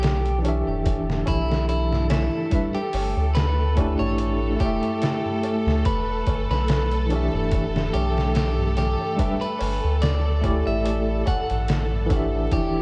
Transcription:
Already playing: analog synth bass B1, clean electric guitar G4, string machine A4
0.02 snare, closed hi-hat, tabla na
0.25 closed hi-hat, tabla na
0.39 tine electric piano E3 D4
0.44 tine electric piano G4, closed hi-hat, tabla na
0.49 tine electric piano E5
0.67 analog synth bass E1, tabla na, tabla ge
0.85 kick, closed hi-hat, tabla na
1.08 snare, tabla na, tabla ge
1.26 analog synth bass B1, clean electric guitar E4, kick, closed hi-hat, tabla na
1.50 snare, tabla na
1.69 clean electric guitar E4, closed hi-hat, tabla na
1.91 snare, tabla na, tabla ge
2.10 clean electric guitar E4, snare, closed hi-hat, tabla na
2.32 tabla na
2.50 tine electric piano G3 D4 B4, kick, closed hi-hat, tabla na
2.55 tine electric piano E5
2.75 clean electric guitar G4, closed hi-hat, tabla na
2.93 analog synth bass G1, open hi-hat, tabla na
3.17 analog synth bass D2, tabla na
3.35 clean electric guitar B4, snare, closed hi-hat, tabla na
3.58 tabla na
3.75 tine electric piano A3 E4 G4, kick, closed hi-hat, tabla na
3.80 tine electric piano D4
3.99 analog synth bass A1, clean electric guitar C#5, tabla na, tabla ge
4.18 closed hi-hat, tabla na
4.42 tabla na
4.56 analog synth bass E1, tine electric piano A3 E4, kick, closed hi-hat
4.60 clean electric guitar G4, tine electric piano G4, tabla na
4.66 tine electric piano E5
4.83 closed hi-hat, tabla na, tabla ge
5.02 snare, closed hi-hat, tabla na
5.25 tabla na, tabla ge
5.43 closed hi-hat, tabla na
5.66 analog synth bass D2, snare, tabla na
5.85 analog synth bass E1, clean electric guitar B4, kick, closed hi-hat, tabla na
6.09 tabla na
6.27 analog synth bass G1, kick, closed hi-hat, tabla na
6.50 analog synth bass B1, clean electric guitar B4, snare, tabla na
6.68 snare, closed hi-hat, tabla na
6.91 closed hi-hat, tabla na
7.06 tine electric piano E3 D4
7.10 tine electric piano G4, closed hi-hat, tabla na
7.16 tine electric piano E5
7.33 analog synth bass E1, tabla na, tabla ge
7.51 kick, closed hi-hat, tabla na
7.75 snare, tabla na, tabla ge
7.93 analog synth bass B1, clean electric guitar G4, closed hi-hat, tabla na
8.16 snare, tabla na
8.35 clean electric guitar G4, snare, closed hi-hat, tabla na
8.58 tabla na, tabla ge
8.77 clean electric guitar G4, snare, closed hi-hat, tabla na
9.00 tabla na
9.16 tine electric piano G3 D4 B4, kick, closed hi-hat, tabla na
9.21 tine electric piano E5
9.41 clean electric guitar B4, closed hi-hat, tabla na
9.59 analog synth bass G1, open hi-hat, tabla na
9.83 analog synth bass D2, tabla na
10.02 clean electric guitar D5, snare, closed hi-hat, tabla na
10.25 tabla na
10.41 tine electric piano A3 E4 G4, kick, closed hi-hat, tabla na
10.47 tine electric piano D5
10.66 analog synth bass A1, clean electric guitar E5, tabla na, tabla ge
10.84 closed hi-hat, tabla na
11.08 tabla na
11.26 clean electric guitar F#5, kick, closed hi-hat, tabla na
11.50 analog synth bass A1, closed hi-hat, tabla na, tabla ge
11.68 snare, closed hi-hat, tabla na
11.92 tabla na, tabla ge
12.06 tine electric piano E3 D4
12.10 tine electric piano G4, kick, closed hi-hat, tabla na
12.16 tine electric piano E5
12.34 tabla na
12.51 analog synth bass E1, celesta E4, string machine E4, clean electric guitar G4, kick, closed hi-hat, tabla na
12.76 tabla na

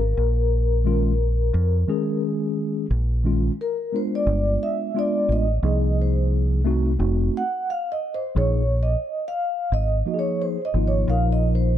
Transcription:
Already playing: fingered electric bass G#1, vibraphone A#4
0.17 fingered electric bass A#1
0.85 tine electric piano D#3 G#3 C#4 F4
1.54 fingered electric bass F2
1.87 tine electric piano D#3 G#3 C#4 G#4
2.90 fingered electric bass A#1
3.24 tine electric piano D#3 G#3 C#4 F4
3.61 vibraphone A#4
3.93 tine electric piano G#3 B3 D4 F4, vibraphone C5
4.15 vibraphone D5
4.27 fingered electric bass G1
4.63 vibraphone E5
4.94 tine electric piano G#3 B3 D4 F4
4.99 vibraphone D5
5.29 fingered electric bass A1, vibraphone D#5
5.63 fingered electric bass C2, tine electric piano F3 A#3 D#4 G#4
6.02 vibraphone C5
6.64 tine electric piano A3 C4 D#4 F#4
6.98 fingered electric bass F1, tine electric piano A3 C4 D#4 F#4
7.37 vibraphone F#5
7.70 vibraphone F5
7.92 vibraphone D#5
8.14 vibraphone C5
8.35 fingered electric bass A#1, tine electric piano F3 A#3 D#4 G#4, vibraphone C#5
8.83 vibraphone D#5
9.28 vibraphone F5
9.72 fingered electric bass G#1, vibraphone D#5
10.06 tine electric piano F3 A#3 D#4 F#4
10.14 tine electric piano G#4
10.19 vibraphone C#5
10.42 vibraphone C5
10.65 vibraphone D#5
10.74 fingered electric bass G#1, tine electric piano F3 A#3 D#4 F4
10.88 vibraphone C#5
11.08 fingered electric bass A#1, tine electric piano F3 A#3 D#4 A#4, vibraphone F5
11.32 vibraphone D#5
11.55 vibraphone C5

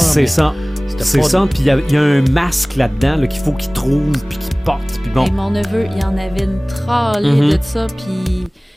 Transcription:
Already playing: string section E3 B3 D4 E4 F#4 G#4, tine electric piano E5 F#5 G#5
0.01 808-style bass E2, tine electric piano D5, kick, closed hi-hat
0.37 808-style bass G1, tine electric piano G3 D4 F#4 A4, string section G3 F#4 A4 B4, kick, closed hi-hat
0.42 tine electric piano B4
0.76 closed hi-hat
1.14 finger snap, closed hi-hat
1.51 808-style bass G1, kick, closed hi-hat
1.89 closed hi-hat
2.26 808-style bass G1, kick, closed hi-hat
2.64 finger snap, closed hi-hat
3.00 808-style bass F#1, tine electric piano F#3 F#4 A4 C#5, string section F#3 A3 E4, kick, closed hi-hat
3.05 tine electric piano E5
3.39 closed hi-hat
3.76 closed hi-hat
4.14 finger snap, closed hi-hat
4.51 808-style bass F#1, kick, closed hi-hat
4.89 closed hi-hat
5.26 808-style bass F#2, tine electric piano A5, kick, closed hi-hat
5.63 string section F#3 A#3, tine electric piano F#3 F#4 A#4 D5 E5 F#5, finger snap, closed hi-hat
6.01 808-style bass F#1, tine electric piano C#5, kick, closed hi-hat
6.37 808-style bass B1, tine electric piano B2 B3 A4 C#5, string section A3 B3 D4, kick, closed hi-hat
6.42 tine electric piano D5
6.76 808-style bass F#2, closed hi-hat
7.14 finger snap, closed hi-hat
7.51 808-style bass B1, kick, closed hi-hat
7.89 closed hi-hat
8.26 808-style bass B1, kick, closed hi-hat

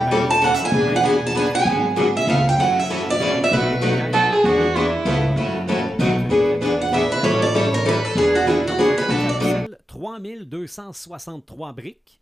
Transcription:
Already playing: upright bass E1, steel-string acoustic guitar G5
0.11 steel-string acoustic guitar E3 G3 C#4 E4 A4
0.30 steel-string acoustic guitar A5
0.41 steel-string acoustic guitar E3 G3 C#4 E4 A4 F#5
0.54 steel-string acoustic guitar E5
0.65 steel-string acoustic guitar G#5
0.72 upright bass E1, steel-string acoustic guitar E3 B3 D4 G#4 B4
0.96 steel-string acoustic guitar F#5
1.03 steel-string acoustic guitar E3 B3 D4 G#4 B4 G#5
1.27 steel-string acoustic guitar A5
1.35 steel-string acoustic guitar E3 B3 D4 G#4 B4 G#5
1.55 steel-string acoustic guitar G#5
1.65 upright bass G#1, steel-string acoustic guitar D3 F#3 B3 F#4 G#4
1.97 steel-string acoustic guitar D3 F#3 B3 F#4 G#4
2.17 steel-string acoustic guitar E5
2.27 upright bass C#2, steel-string acoustic guitar C#3 A3 B3 F4 A4 B4 F5
2.49 steel-string acoustic guitar G5
2.58 upright bass F#2, steel-string acoustic guitar C#3 E3 F#3 A3 C#4 E4 F#4 A4 F#5
2.79 steel-string acoustic guitar E5
2.90 steel-string acoustic guitar C#3 E3 F#3 A3 C#4 E4 F#4 A4
3.10 steel-string acoustic guitar D5
3.20 steel-string acoustic guitar C#3 E3 F#3 A3 C#4 E4 F#4 A4
3.44 steel-string acoustic guitar E5
3.51 upright bass B1, steel-string acoustic guitar B2 F#3 A3 D#4 F#4 B4
3.82 steel-string acoustic guitar B2 F#3 A3 D#4 F#4 B4
4.14 steel-string acoustic guitar B2 F#3 A3 D#4 F#4 B4, violin A4
4.32 violin G#4
4.44 upright bass E2, steel-string acoustic guitar E3 B3 D4 G#4 B4, violin F#4
4.75 steel-string acoustic guitar E3 B3 D4 G#4 B4, violin E4
5.05 upright bass C#2, steel-string acoustic guitar C#3 A3 B3 F4 A4 B4
5.36 upright bass F#2, steel-string acoustic guitar C#3 E3 F#3 A3 C#4 E4 F#4 A4
5.68 steel-string acoustic guitar C#3 E3 F#3 A3 C#4 E4 F#4 A4
5.99 upright bass B1, steel-string acoustic guitar B2 F#3 A3 D#4 F#4 B4
6.29 upright bass E2, steel-string acoustic guitar E3 B3 D4 G#4 B4
6.61 steel-string acoustic guitar E3 B3 D4 G#4 B4
6.82 steel-string acoustic guitar F#5
6.92 steel-string acoustic guitar E3 B3 D4 G#4 B4 E5
7.12 steel-string acoustic guitar B4
7.22 upright bass A1, steel-string acoustic guitar E3 G3 C#4 E4 A4 C#5
7.42 steel-string acoustic guitar D5
7.54 steel-string acoustic guitar E3 G3 C#4 E4 A4 C#5
7.74 steel-string acoustic guitar A#4
7.85 steel-string acoustic guitar E3 G3 C#4 E4 A4 B4
8.05 steel-string acoustic guitar A4
8.15 upright bass E1, steel-string acoustic guitar E3 B3 D4 G#4 B4
8.35 steel-string acoustic guitar F#4
8.47 steel-string acoustic guitar E3 B3 D4 E4 G#4 B4
8.67 steel-string acoustic guitar F#4
8.78 steel-string acoustic guitar E3 B3 D4 G#4 B4
8.98 steel-string acoustic guitar B4
9.09 upright bass B1, steel-string acoustic guitar B2 F#3 A3 D4 F#4 A4 B4
9.29 steel-string acoustic guitar D5
9.40 steel-string acoustic guitar B2 F#3 A3 D4 F#4 B4

